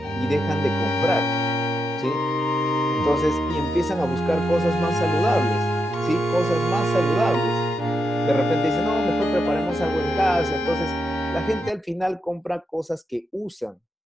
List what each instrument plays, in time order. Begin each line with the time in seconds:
0.03 cello G2, viola C#4, violin A#4 G5
1.01 cello A#2
2.03 cello C3, viola D#4, violin A#4 C6
3.01 cello D#2
3.50 violin A#5
3.96 cello F2, viola F4, violin G#4 G#5
4.92 cello G#2
5.93 cello A#2, viola F4, violin G#4 C#6
7.34 violin A#5
7.82 cello A#2, viola D4, violin G#4 F5
8.76 cello D2
9.21 violin D#5
9.45 violin F5
9.69 cello D#2, viola C4, violin G#4 G5
10.65 cello D#2, viola C#4, violin A#4
11.65 cello G#2, viola C4, violin C5 G5